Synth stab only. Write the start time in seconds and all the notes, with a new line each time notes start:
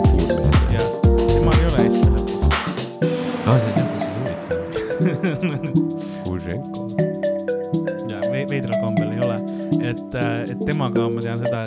Already playing: G3 A#3 F4 G4
1.03 G3 A#3 F4 A#4
1.77 G3 A#3 F4 G4
3.01 E3 G3 D4 F#4
3.76 E3 G3 D4 E4
4.99 E3 G3 D4 F#4
5.74 E3 G3 D4 E4
6.98 E3 G3 D4 F#4
7.72 E3 G3 D4 E4
8.96 E3 G3 D4 F#4
9.71 E3 G3 D4 E4
10.21 E3 G3 D4 G4
10.60 G3 A#3 F4 A4
10.94 G3 A#3 F4 A#4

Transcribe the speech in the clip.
suur mees jah? jaa, temal ei ole S-e lõpus. Aa, see on jah, see on huvitav. Kuženko. ja ve- veidral kombel ei ole, et, et temaga ma tean seda,